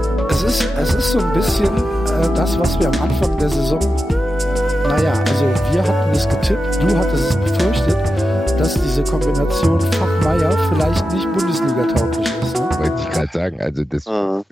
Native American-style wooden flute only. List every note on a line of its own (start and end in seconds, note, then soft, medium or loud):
0.00 0.33 A4 loud
0.32 0.62 C#5 loud
0.61 0.70 B4 loud
0.69 0.77 C#5 medium
0.77 0.82 C#5 loud
0.81 1.21 B4 loud
1.19 1.49 A4 loud
1.48 2.64 G4 medium
4.10 5.22 B4 loud
5.26 5.85 D5 loud
5.84 6.43 C#5 loud
6.42 7.57 B4 loud
7.58 8.18 D5 loud
8.17 8.77 C#5 loud
8.76 9.66 F#4 medium
9.92 10.82 A4 loud
10.80 12.84 E4 loud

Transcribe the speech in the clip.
Es ist, es ist so ein bisschen ja. äh, das, was wir am Anfang der Saison, naja, also wir hatten es getippt, du hattest es befürchtet, dass diese Kombination Fachmeier vielleicht nicht Bundesliga-tauglich ist. Ne? Wollte ich gerade sagen, also das mhm.